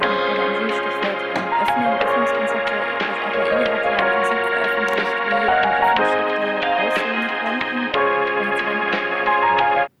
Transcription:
<<
  \new Staff \with { instrumentName = "Grand piano" } { \time 6/8 \key des \major \tempo 4. = 61 << { r2 r16 bes''16 <f'' aes''>16 <des'' f''>16~ | <des'' f''>16 r4. r16 <bes' des''>16 <c'' ees''>8 <des'' f''>16~ | <des'' f''>16 r4. r16 <des'' f''>16 <ees'' ges''>16 <f'' aes''>16 <ges'' bes''>16~ | <ges'' bes''>16 r2 r8. |
r2 <aes'' c'''>16 bes''16 <f'' aes''>16 <des'' f''>16 | } \\ { <c' des' f' aes' c''>2. | <des' f' aes' bes' c'' des''>2. | <des' f' ges' bes' des''>2. | <c' ees' aes' c'' ees''>2. |
<des' f' aes' c'' des''>2. | } >> }
  \new Staff \with { instrumentName = "Grand piano" } { \clef bass \time 6/8 \key des \major des4. r4. | bes,4. r4. | r2. | aes,4. r4. |
des4. r4. | }
  \new Staff \with { instrumentName = "Clean electric guitar" } { \time 6/8 \key des \major r2. | r2. | r2. | r4 f''16 <c'' ees''>16 <aes' c''>16 <f' aes'>4~ <f' aes'>16 |
r2. | }
  \new Staff \with { instrumentName = "Tonewheel organ" } { \time 6/8 \key des \major << { r2 r16 f''16 des''16 c''16~ | c''16 r4. ees''16 des''8 bes'16 aes'16~ | aes'16 r2 r8. | r2. |
r2. | } \\ { <des aes f' c''>2. | <aes bes c' des' f' bes'>2. | <ges bes des' bes' f''>2. | <c' ees' aes'>2. |
<f aes des' aes'>2. | } >> }
  \new Staff \with { instrumentName = "Fingered electric bass" } { \clef bass \time 6/8 \key des \major des,2~ des,8 aes,,8 | bes,,2~ bes,,8 f,,8 | ges,,2~ ges,,8 ges,,8 | aes,,2~ aes,,8 c,8 |
des,2~ des,8 f,,8 | }
  \new DrumStaff \with { instrumentName = "Drums" } \drummode { \time 6/8 <cymc bd>8 cymr8 cymr8 <cymr sn>8 cymr8 <bd cymr>8 | <bd cymr>8 cymr8 <bd cymr>8 <cymr sn>8 cymr8 <bd cymr>8 | <bd cymr>8 cymr8 cymr8 <cymr sn>8 cymr8 <bd cymr>8 | <bd cymr>8 cymr8 <bd cymr>8 <cymr sn>8 cymr8 <bd cymr>8 |
<bd cymr>8 cymr8 cymr8 <cymr sn>8 cymr8 <bd cymr>8 | }
>>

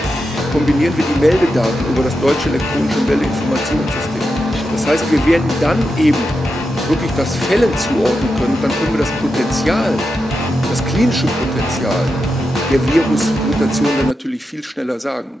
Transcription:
<<
  \new Staff \with { instrumentName = "Distorted electric guitar" } { \clef bass \time 4/4 \key f \major \tempo 4 = 187 <f, c f>8 <f, c>8 <f, c>8 <f, c>8 <f, c>8 <f, c>8 <f, c f>8 <f, c>8 | <f, c f>8 <f, c>8 <f, c>8 <f, c>8 <f, c>8 <f, c>8 <f, c f>8 <f, c>8 | <d a d'>8 <d a>8 <d a>8 <d a>8 <d a>8 <d a>8 <d a d'>8 <d a>8 | <d a d'>8 <d a>8 <d a>8 <d a>8 <d a>8 <d a>8 <d a d'>8 <d a>8 |
<f, c f>8 <f, c>8 <f, c>8 <f, c>8 <f, c>8 <f, c>8 <f, c f>8 <f, c>8 | <f, c f>8 <f, c>8 <f, c>8 <f, c>8 <f, c>8 <f, c>8 <f, c f>8 <f, c>8 | <d a d'>8 <d a>8 <d a>8 <d a>8 <d a>8 <d a>8 <d a d'>8 <d a>8 | <d a d'>8 <d a>8 <d a>8 <d a>8 <d a>8 <d a>8 <d a d'>8 <d a>8 |
<f, c f>8 <f, c>8 <f, c>8 <f, c>8 <f, c>8 <f, c>8 <f, c f>8 <f, c>8 | <f, c f>8 <f, c>8 <f, c>8 <f, c>8 <f, c>8 <f, c>8 <f, c f>8 <f, c>8 | <d a d'>8 <d a>8 <d a>8 <d a>8 <d a>8 <d a>8 <d a d'>8 <d a>8 | }
  \new Staff \with { instrumentName = "Distorted electric guitar" } { \clef bass \time 4/4 \key f \major r1 | r1 | r1 | r1 |
r1 | r1 | r1 | r1 |
<f, c f>8 <f, c>8 <f, c>8 <f, c>8 <f, c>8 <f, c>8 <f, c f>8 <f, c>8 | <f, c f>8 <f, c>8 <f, c>8 <f, c>8 <f, c>8 <f, c>8 <f, c f>8 <f, c>8 | <d a d'>8 <d a>8 <d a>8 <d a>8 <d a>8 <d a>8 <d a d'>8 <d a>8 | }
  \new Staff \with { instrumentName = "Picked electric bass" } { \clef bass \time 4/4 \key f \major f,,8 f,,8 f,,8 f,,8 bes,,8 f,,8 f,,8 f,8 | f,,8 c,8 d,4 f,,8 f,,8 f,,8 e,8 | d,8 d,8 d,8 d,8 g,8 d,8 d,8 d8 | d,8 a,,8 c4 d,8 d,8 d,8 g,8 |
f,,8 f,,8 f,,8 f,,8 bes,,8 f,,8 f,,8 f,8 | f,,8 c,8 d,4 f,,8 f,,8 f,,8 d,8 | d,8 d,8 d,8 d,8 g,8 d,8 d,8 d8 | d,8 a,,8 c4 d,8 d,8 d,8 c,8 |
f,,8 f,,8 f,,8 f,,8 bes,,8 f,,8 f,,8 f,8 | f,,8 c,8 d,4 f,,8 f,,8 f,,8 d,8 | d,8 d,8 d,8 d,8 g,8 d,8 d,8 d8 | }
  \new DrumStaff \with { instrumentName = "Drums" } \drummode { \time 4/4 <cymc bd>4 <hho sn>8 bd8 <hho bd>4 <hho sn>8 bd8 | <hho bd>4 <hho sn>8 bd8 <hho bd>4 <hho sn>8 bd8 | <hho bd>4 <hho sn>8 bd8 <hho bd>4 <hho sn>8 bd8 | <hho bd>4 <hho sn>8 bd8 <hho bd>4 sn8 sn8 |
<hho bd>4 <hho sn>8 bd8 <hho bd>4 <hho sn>8 bd8 | <hho bd>4 <hho sn>8 bd8 <hho bd>4 <hho sn>8 bd8 | <hho bd>4 <hho sn>8 bd8 <hho bd>4 <hho sn>8 bd8 | <hho bd>4 <hho sn>8 bd8 <hho bd>4 <hho sn>8 bd8 |
<hho bd>4 <hho sn>8 bd8 <hho bd>4 <hho sn>8 bd8 | <hho bd>4 <hho sn>8 bd8 <hho bd>4 <hho sn>8 bd8 | <hho bd>4 <hho sn>8 bd8 <hho bd>4 <hho sn>8 bd8 | }
>>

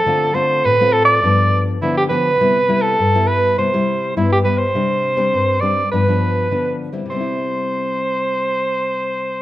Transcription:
<<
  \new Staff \with { instrumentName = "Soprano saxophone" } { \time 4/4 \key c \major \tempo 4 = 102 a'8 c''8 b'8 a'16 d''4 r16 e'16 g'16 b'8~ | b'8. a'8. b'8 c''4 e'16 g'16 b'16 c''16~ | c''4. d''8 b'4. r8 | c''1 | }
  \new Staff \with { instrumentName = "Nylon-string guitar" } { \time 4/4 \key c \major << { <a c' f'>8 <a c' f'>8. <a c' f'>8. <f b d'>4 <f b d'>8 <f b d'>16 r16 | <g b e'>16 r16 <g b e'>8 r16 <g b e'>8. <g b e'>16 <g e'>8. <g b e'>8 <g b e'>16 r16 | <g c' d'>8. <g c' d'>8. <g c' d'>16 r16 <f b d'>16 <f b d'>8. <f b d'>8. <g c' e'>16~ | <g c' e'>8. r2. r16 | } \\ { d4 a,4 g,4 d4 | c4 g,4 c4 g,4 | c4 g,4 g,4 d4 | <c g c' e'>1 | } >> }
>>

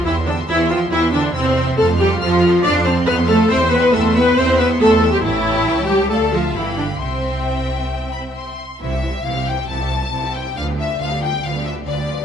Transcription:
<<
  \new Staff \with { instrumentName = "Violin section" } { \time 4/4 \key c \major \tempo 4 = 138 e'''16 c'''16 e'''16 c'''16 e'''16 c'''16 e'''16 c'''16 e'''16 c'''16 e'''16 c'''16 e'''16 c'''16 e'''16 c'''16 | f'''16 c'''16 f'''16 c'''16 f'''16 c'''16 f'''16 c'''16 f'''16 c'''16 f'''16 c'''16 f'''16 c'''16 f'''16 c'''16 | e'''16 c'''16 e'''16 c'''16 e'''16 c'''16 e'''16 c'''16 e'''16 c'''16 e'''16 c'''16 e'''16 c'''16 e'''16 c'''16 | a''2 a''4 b''4 |
c'''4 g''4. b''8 c'''4 | e''4 f''8 g''8 a''4. g''8 | f''8 e''8 f''8 g''8 f''8 e''8 d''4 | }
  \new Staff \with { instrumentName = "Violin section" } { \time 4/4 \key c \major << { g''16 e''16 g''16 e''16 g''16 e''16 g''16 e''16 g''16 e''16 g''16 e''16 g''16 e''16 g''16 e''16 | a''16 f''16 a''16 f''16 a''16 f''16 a''16 f''16 a''16 f''16 a''16 f''16 a''16 f''16 a''16 f''16 | g''16 e''16 g''16 e''16 g''16 e''16 g''16 e''16 g''16 e''16 g''16 e''16 g''16 e''16 g''16 e''16 | g''2 f''4 g''4 |
g''2.~ g''8 r8 | <e' c''>16 <g' e''>16 <e' c''>16 <g' e''>16 <e' c''>16 <g' e''>16 <e' c''>16 <g' e''>16 <e' c''>16 <g' e''>16 <e' c''>16 <g' e''>16 <e' c''>16 <g' e''>16 <e' c''>16 <g' e''>16 | <f' b'>16 <g' d''>16 <f' b'>16 <g' d''>16 <f' b'>16 <g' d''>16 <f' b'>16 <g' d''>16 <f' b'>16 <g' d''>16 <f' b'>16 <g' d''>16 <f' b'>16 <g' d''>16 <f' b'>16 <g' d''>16 | } \\ { c''16 e''16 c''16 e''16 c''16 e''16 c''16 e''16 c''16 e''16 c''16 e''16 c''16 e''16 c''16 e''16 | a'16 c''16 a'16 c''16 a'16 c''16 a'16 c''16 a'16 c''16 a'16 c''16 a'16 c''16 a'16 c''16 | e''16 c''16 e''16 c''16 e''16 c''16 e''16 c''16 e''16 c''16 e''16 c''16 e''16 c''16 e''16 c''16 | cis''2 d''8 e''8 f''4 |
e''2.~ e''8 r8 | r1 | r1 | } >> }
  \new Staff \with { instrumentName = "Viola section" } { \time 4/4 \key c \major e'8 d'8 e'8 f'8 e'8 d'8 c'4 | a'8 g'8 f'4 d''8 c''8 b'8 a'8 | c''8 b'8 a'8 b'8 c''8 b'8 a'8. g'16 | e'4. g'8 a'8 f'8 e'8 d'8 |
c'2.~ c'8 r8 | <e e'>16 <g c'>16 <e e'>16 <g c'>16 <e e'>16 <g c'>16 <e e'>16 <g c'>16 <e e'>16 <g c'>16 <e e'>16 <g c'>16 <e e'>16 <g c'>16 <e e'>16 <g c'>16 | <f d'>16 <g b>16 <f d'>16 <g b>16 <f d'>16 <g b>16 <f d'>16 <g b>16 <f d'>16 <g b>16 <f d'>16 <g b>16 <f d'>16 <g b>16 <f d'>16 <g b>16 | }
  \new Staff \with { instrumentName = "Cello section" } { \clef bass \time 4/4 \key c \major e8 d8 e8 f8 e8 d8 c4 | a8 g8 f4 d'8 c'8 b8 a8 | c'8 b8 a8 b8 c'8 b8 a8. g16 | e4. g8 a8 f8 e8 d8 |
c2.~ c8 r8 | c4 c4 c4 c4 | d4 d4 d4 d4 | }
  \new Staff \with { instrumentName = "Double bass section" } { \clef bass \time 4/4 \key c \major e,4 e,4 e,4 e,4 | f,4 f,4 f,4 f,4 | e,4 e,4 e,4 e,4 | a,,4 cis,4 d,4 g,,4 |
c,2.~ c,8 r8 | c,4 c,4 c,4 c,4 | d,4 d,4 d,4 d,4 | }
>>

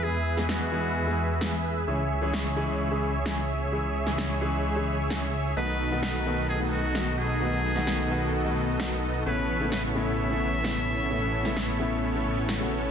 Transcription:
<<
  \new Staff \with { instrumentName = "Muted trumpet" } { \time 4/4 \key cis \minor \tempo 4 = 130 gis'4 fis'2~ fis'8 r8 | r1 | r1 | b'4 b'4 gis'8 fis'4 gis'8~ |
gis'2~ gis'8 r4. | b'4 b'8 e''2~ e''8~ | e''2. r4 | }
  \new Staff \with { instrumentName = "Supersaw synth" } { \time 4/4 \key cis \minor <gis' b' e''>1 | <gis' cis'' e''>1~ | <gis' cis'' e''>1 | <b dis' fis' a' dis''>1~ |
<b dis' fis' a' dis''>1 | <b cis' e' a' cis''>1~ | <b cis' e' a' cis''>1 | }
  \new Staff \with { instrumentName = "Grand piano" } { \time 4/4 \key cis \minor <e gis b gis'>16 r8 <e gis b gis'>8. <e gis b gis'>8. <e gis b gis'>8 r16 <e gis b gis'>16 r8. | <e gis cis' gis'>16 r8 <e gis cis' gis'>8. <e gis cis' gis'>8. <e gis cis' gis'>8 r16 <e gis cis' gis'>16 r8. | <e gis cis' gis'>16 r8 <e gis cis' gis'>8. <e gis cis' gis'>8. <e gis cis' gis'>8 r16 <e gis cis' gis'>16 r8. | <dis a b fis'>16 r8 <dis a b fis'>8. <dis a b fis'>8. <dis a b fis'>8 r16 <dis a b fis'>16 r8. |
<dis a b fis'>16 r8 <dis a b fis'>8. <dis a b fis'>8. <dis a b fis'>8 r16 <dis a b fis'>16 r8. | <cis a b e'>16 r8 <cis a b e'>8. <cis a b e'>8. <cis a b e'>8 r16 <cis a b e'>16 r8. | <cis a b e'>16 r8 <cis a b e'>8. <cis a b e'>8. <cis a b e'>8 r8 <cis a b fis'>16 r8 | }
  \new Staff \with { instrumentName = "Detuned saw bass" } { \clef bass \time 4/4 \key cis \minor e,1 | cis,1~ | cis,1 | b,,1~ |
b,,1 | a,,1~ | a,,1 | }
  \new DrumStaff \with { instrumentName = "Drums" } \drummode { \time 4/4 r8. sn16 sn4 r4 sn4 | r4 sn4 r4 sn4 | r8. sn16 sn4 r4 sn4 | r4 sn4 r4 sn4 |
r8. sn16 sn4 r4 sn4 | r4 sn4 r4 sn4 | r8. sn16 sn4 r4 sn4 | }
>>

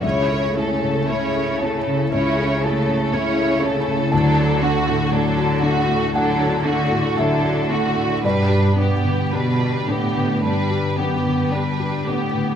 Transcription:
<<
  \new Staff \with { instrumentName = "Violin section" } { \time 4/4 \key g \lydian \tempo 4 = 57 cis''8 a'8 cis''8 a'8 cis''8 a'8 cis''8 a'8 | a'8 fis'8 a'8 fis'8 a'8 fis'8 a'8 fis'8 | b'8 g'8 b'8 g'8 b'8 g'8 b'8 g'8 | }
  \new Staff \with { instrumentName = "Harp" } { \time 4/4 \key g \lydian \tuplet 3/2 { <cis a a'>8 a8 a'8 e'8 a'8 e'8 cis8 a8 a'8 e'8 a'8 e'8 } | \tuplet 3/2 { d8 d'8 a'8 d''8 a'8 fis'8 a8 d'8 a'8 d''8 a'8 fis'8 } | \tuplet 3/2 { b,8 b8 g'8 b'8 g'8 d'8 d8 b8 g'8 b'8 g'8 d'8 } | }
  \new Staff \with { instrumentName = "Felt piano" } { \time 4/4 \key g \lydian << { e''2 cis''4 r4 | a''2 fis''4 e''4 | d''2. r4 | } \\ { cis,16 a'16 e'16 cis16 a16 a'16 e'16 cis16 cis,16 a'16 e'16 cis16 a16 a'16 e'16 cis16 | d,16 fis'16 d'16 a,16 a16 fis'16 d'16 a,16 a16 fis'16 d'16 a,16 a16 fis'16 d'16 a,16 | g,16 g'16 d'16 d16 b16 g'16 d'16 d16 b16 g'16 d'16 d16 b16 g'16 d'16 d16 | } >> }
  \new Staff \with { instrumentName = "Violin section" } { \time 4/4 \key g \lydian e'8 cis'8 e'8 cis'8 e'8 cis'8 e'8 cis'8 | d'8 fis'8 d'8 fis'8 d'8 fis'8 d'8 fis'8 | d'8 b8 d'8 b8 d'8 b8 d'8 b8 | }
  \new Staff \with { instrumentName = "Viola section" } { \time 4/4 \key g \lydian cis'8 a8 cis'8 a8 cis'8 a8 cis'8 a8 | fis8 a8 fis8 a8 fis8 a8 fis8 a8 | g8 b8 g8 b8 g8 b8 g8 b8 | }
  \new Staff \with { instrumentName = "Cello section" } { \clef bass \time 4/4 \key g \lydian cis4 cis4 cis4 cis4 | d4 d4 d4 d4 | g,4 b,8 a,8 g,8 fis,8 g,8 a,8 | }
>>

